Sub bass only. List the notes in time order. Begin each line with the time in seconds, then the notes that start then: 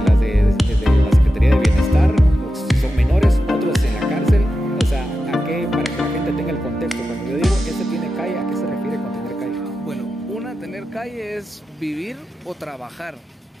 0.33 G1
0.60 A#1
0.86 C2
1.12 C2
1.39 C2
1.65 D2
1.91 D2
2.18 C2
2.70 C3
2.96 C2
3.10 C2